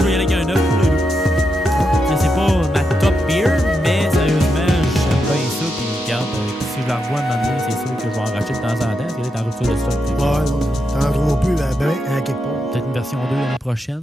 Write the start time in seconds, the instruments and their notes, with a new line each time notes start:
Already playing: harmonium F#3 A#3 D#4, synth keys C#4 D#4 G#4 A#4 C5 C#5
0.00 log drum bass A#1, cross-stick, open hi-hat, low bongo, low conga, shaker
0.15 high bongo
0.28 log drum bass D#2, kick, high bongo, shaker
0.43 shaker
0.55 log drum bass D#2, harmonium D#3 F#3 C#4 D#4, synth keys C#4 F4 F#4 A#4, cross-stick, open hi-hat, shaker
0.70 log drum bass F#2, shaker
0.83 log drum bass D#2, flute D#5, kick, low conga, shaker
0.98 shaker
1.10 open hi-hat, shaker
1.25 log drum bass D#2, low bongo, shaker
1.38 kick, high bongo, shaker
1.53 shaker
1.65 log drum bass C#2, flute G#5, cross-stick, open hi-hat, shaker
1.80 kick, high bongo, low bongo, shaker
1.92 synth keys C#4 D#4 F#4 B4, kick, low conga, shaker
2.02 synth keys C#5
2.08 flute F#5, shaker
2.20 log drum bass C#2, open hi-hat, low bongo, low conga, shaker
2.35 high bongo
2.48 log drum bass D#2, flute C#5, kick, high bongo, shaker
2.63 shaker
2.76 log drum bass D#2, flute D#5, cross-stick, open hi-hat, shaker
2.91 log drum bass F#2, cross-stick, shaker
3.02 log drum bass D#2, synth keys C#4 F4 F#4 A#4, kick, low conga, shaker
3.18 shaker
3.30 open hi-hat, shaker
3.45 log drum bass D#2, cross-stick, low bongo, shaker
3.58 kick, high bongo, shaker
3.73 shaker
3.86 log drum bass F#2, cross-stick, open hi-hat, shaker
4.00 high bongo, low bongo, shaker
4.12 synth keys C#4 F4 F#4 G#4, kick, snare, low conga, shaker
4.28 snare, shaker
4.40 log drum bass C#2, synth keys D#5, snare, open hi-hat, low bongo, low conga, shaker
4.56 shaker
4.68 log drum bass D#2, synth keys F#5, kick, snare, high bongo, shaker
4.83 snare, shaker
4.96 log drum bass C#2, synth keys G#5, snare, open hi-hat, shaker
5.11 log drum bass D#2, snare, shaker
5.21 synth keys G#2 B3 D#4, harmonium G#3 B3 D#4 F#4, downlifter, low conga, shaker
5.26 synth keys F#4 A#4
5.39 shaker
5.50 low bongo, shaker
5.66 shaker
5.78 high bongo, shaker
5.93 shaker
6.06 shaker
6.21 high bongo, low bongo, shaker
6.33 low conga, shaker
6.48 shaker
6.61 low bongo, low conga, shaker
6.88 flute F#5, high bongo, shaker
7.03 shaker
7.16 shaker
7.31 shaker
7.41 synth keys G#2 A#3 D#4, low conga, shaker
7.46 synth keys B3 F#4 A#4
7.59 shaker
7.71 low bongo, shaker
7.86 shaker
7.98 flute D#5, high bongo, shaker
8.14 shaker
8.26 shaker
8.41 high bongo, low bongo, shaker
8.53 low conga, shaker
8.68 shaker
8.81 low bongo, low conga, shaker
9.09 high bongo, shaker
9.23 shaker
9.37 shaker
9.51 shaker
9.61 sub bass A#1, harmonium A#3 C#4, synth keys C4 F4, low conga, shaker
9.66 synth keys C#4 G#4 A#4
9.79 shaker
9.91 low bongo, shaker
10.07 shaker
10.19 high bongo, shaker
10.34 shaker
10.46 shaker
10.61 high bongo, low bongo, shaker
10.73 low conga, shaker
10.89 shaker
11.01 low bongo, low conga, shaker
11.29 high bongo, shaker
11.44 shaker
11.57 shaker
11.71 shaker
11.82 synth keys C#4 F4
11.86 synth keys G#4 C#5
12.94 reverse cymbal
13.38 synth keys G#5
13.50 synth keys G#4 F5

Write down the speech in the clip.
je vais y aller avec un 9 pour les deux. Ah. C'est pas ma top beer, mais sérieusement, j'aime bien ça. Puis, regarde, euh, si je la revois à un moment donné, c'est sûr que je vais en racheter de temps en temps, parce qu'elle est en rupture de stock. Fait que, Ouais, euh, non. T'en trouveras plus euh, ben, ben, à quelque part. Peut-être une version 2 l'année prochaine,